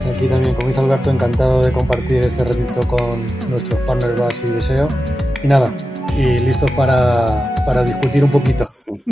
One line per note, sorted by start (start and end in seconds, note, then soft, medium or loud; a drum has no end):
0.00 1.29 A2 medium
0.00 6.05 F#3 loud
0.00 0.13 F#3 medium
0.00 1.29 G#4 medium
0.00 0.14 D5 loud
0.00 shaker soft
0.14 0.38 F#2 loud
0.14 0.43 F#3 medium
0.14 0.19 D5 loud
0.14 shaker soft
0.18 0.43 C#5 loud
0.31 udu medium
0.44 0.57 C#2 loud
0.44 0.54 F4 medium
0.44 0.99 C#5 loud
0.44 kick loud
0.44 mid tom medium
0.44 shaker medium
0.61 0.73 F#3 medium
0.61 finger snap medium
0.61 shaker soft
0.74 1.32 B3 loud
0.74 shaker soft
0.90 shaker soft
1.04 1.27 F#2 medium
1.04 shaker medium
1.20 mid tom medium
1.20 shaker soft
1.33 2.17 D2 medium
1.33 6.05 D3 medium
1.33 3.68 C#4 medium
1.33 kick loud
1.33 shaker soft
1.50 1.62 A3 medium
1.63 shaker medium
1.80 1.91 F#3 medium
1.80 kick medium
1.80 shaker soft
1.93 2.21 F#3 medium
1.93 finger snap medium
1.93 mid tom medium
1.93 shaker soft
2.09 shaker soft
2.22 2.46 D2 medium
2.22 2.32 F4 medium
2.22 udu medium
2.22 shaker medium
2.39 2.51 F#3 medium
2.39 shaker soft
2.52 2.65 A1 medium
2.52 3.10 B3 loud
2.52 shaker soft
2.69 mid tom medium
2.81 kick loud
2.81 udu medium
2.81 shaker medium
2.98 finger snap medium
2.98 shaker soft
3.12 shaker soft
3.28 3.41 A3 medium
3.28 udu medium
3.28 shaker soft
3.41 mid tom medium
3.41 shaker medium
3.58 3.70 F#3 medium
3.58 shaker soft
3.71 3.99 F#3 medium
3.71 4.00 C#5 loud
3.71 kick loud
3.71 shaker soft
3.88 shaker soft
4.00 4.10 F4 medium
4.00 4.89 B4 loud
4.00 4.05 C#5 loud
4.00 shaker medium
4.17 4.29 F#3 medium
4.17 mid tom medium
4.17 shaker soft
4.30 4.88 B3 loud
4.30 finger snap medium
4.30 shaker soft
4.47 shaker soft
4.60 4.83 D2 loud
4.60 kick medium
4.60 udu medium
4.60 shaker medium
4.77 shaker soft
4.90 5.13 D2 medium
4.90 5.75 C#5 loud
4.90 mid tom medium
4.90 shaker soft
5.05 5.19 A3 medium
5.05 udu medium
5.05 shaker soft
5.19 5.32 A1 loud
5.19 5.34 C#4 medium
5.19 kick loud
5.19 shaker medium
5.36 5.48 G#3 loud
5.36 finger snap medium
5.36 shaker soft
5.49 5.64 F#3 loud
5.49 shaker soft
5.65 mid tom medium
5.65 shaker soft
5.79 5.88 F#3 medium
5.79 shaker medium
5.95 6.07 C#4 medium
5.95 shaker soft
6.02 6.10 A5 medium
6.06 6.92 F#2 loud
6.06 8.65 A2 medium
6.06 7.83 F#3 medium
6.06 6.37 F#3 medium
6.06 8.65 F#3 loud
6.06 7.82 A3 medium
6.06 7.83 C#4 medium
6.06 8.65 F#4 medium
6.06 7.84 G#4 medium
6.06 7.84 C#5 medium
6.06 7.29 G#5 loud
6.06 kick loud
6.06 crash loud
6.06 shaker soft
6.25 mid tom medium
6.38 6.47 F4 medium
6.38 shaker medium
6.54 6.67 F#3 medium
6.54 kick medium
6.54 shaker soft
6.67 7.26 B3 loud
6.67 finger snap medium
6.67 shaker soft
6.84 shaker soft
6.97 7.21 F#2 loud
6.97 mid tom medium
6.97 udu medium
6.97 shaker medium
7.14 shaker soft
7.27 7.40 C#2 medium
7.27 8.16 F#5 loud
7.27 shaker soft
7.44 7.56 A3 medium
7.56 kick loud
7.56 udu medium
7.56 shaker medium
7.73 7.85 F#3 medium
7.73 mid tom medium
7.73 shaker soft
7.85 8.15 F#3 medium
7.85 8.42 A3 medium
7.85 8.42 C#4 medium
7.85 8.43 F#4 medium
7.85 8.43 G#4 medium
7.85 8.43 C#5 loud
7.85 shaker soft
8.03 finger snap medium
8.03 udu medium
8.03 shaker soft
8.16 8.26 F4 medium
8.16 shaker medium
8.33 8.45 F#3 medium
8.33 shaker soft
8.44 8.65 F#3 medium
8.44 8.65 G#3 medium
8.44 8.65 A3 medium
8.44 8.65 B3 loud
8.44 8.65 C#4 medium
8.44 8.65 C#5 medium
8.44 8.65 F5 loud
8.44 kick loud
8.44 mid tom medium
8.44 shaker soft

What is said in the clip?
Aquí también, como dice Alberto, encantado de compartir este ratito con nuestros partners BAS y Viseo. Y nada, y listos para, para discutir un poquito.